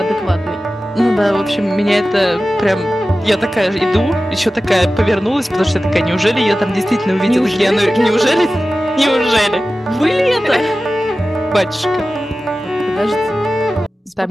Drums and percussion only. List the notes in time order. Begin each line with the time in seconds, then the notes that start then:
0.11 tabla na
0.29 tabla tin, tabla ge
0.47 tabla na
0.65 tabla na
0.82 tabla na
0.99 tabla te
1.08 tabla te
1.17 tabla ke
1.26 tabla te
1.35 tabla na
1.53 tabla te
1.71 tabla na
1.88 tabla te
2.05 tabla te
2.23 tabla te
2.40 tabla tin
2.57 tabla na
2.74 tabla na
2.92 tabla na
3.09 tabla tin, tabla ge
3.26 tabla na
3.44 tabla na
3.60 tabla na
3.78 tabla ke
3.95 tabla tin, tabla ge
4.12 tabla na, tabla ge
4.64 tabla ke
4.82 tabla tin, tabla ge
4.99 tabla na, tabla ge
5.50 tabla ke
5.67 tabla tin, tabla ge
5.84 tabla tin, tabla ge
6.01 tabla na
6.18 tabla na
6.35 tabla na
6.52 tabla na
6.69 tabla ke
6.86 tabla na
7.03 tabla te
7.20 tabla na
7.37 tabla te
7.53 tabla te
7.70 tabla te
7.87 tabla tin
8.04 tabla na
8.21 tabla na
8.37 tabla na
8.54 tabla tin, tabla ge
8.72 tabla na
8.88 tabla na
9.05 tabla na
9.20 tabla na
9.37 tabla ke
9.53 tabla na
9.70 tabla te
9.86 tabla na
10.03 tabla te
10.20 tabla te
10.36 tabla te
10.52 tabla tin
10.69 tabla na
10.85 tabla na
11.02 tabla na
11.19 tabla tin, tabla ge
11.35 tabla na
11.52 tabla na
11.67 tabla na
11.83 tabla na
11.99 tabla ke
12.16 tabla na
12.31 tabla ke
12.39 tabla te
12.47 tabla na
12.64 tabla te
12.80 tabla te
12.96 tabla te
13.12 tabla tin
13.28 tabla na
13.45 tabla na
13.61 tabla na
13.76 tabla tin, tabla ge